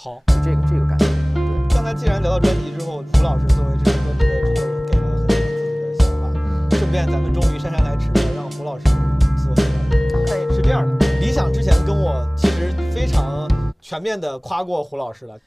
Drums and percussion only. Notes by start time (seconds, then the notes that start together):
0.28 kick, closed hi-hat
0.99 snare, closed hi-hat
1.70 kick, closed hi-hat
2.07 kick
2.44 snare, closed hi-hat
2.80 closed hi-hat
3.14 kick, closed hi-hat
3.49 kick, closed hi-hat
3.85 snare, closed hi-hat
4.21 kick
4.56 closed hi-hat
4.93 kick
5.29 snare, closed hi-hat
6.00 kick, closed hi-hat
6.71 snare, closed hi-hat
7.42 kick, closed hi-hat
7.78 kick
8.15 snare, closed hi-hat
8.51 closed hi-hat
8.86 kick, closed hi-hat
9.21 kick, closed hi-hat
9.56 snare, closed hi-hat
9.92 kick
10.27 closed hi-hat
10.64 kick
11.01 snare, closed hi-hat
11.71 kick, closed hi-hat
12.42 snare, closed hi-hat
13.13 kick, closed hi-hat
13.50 kick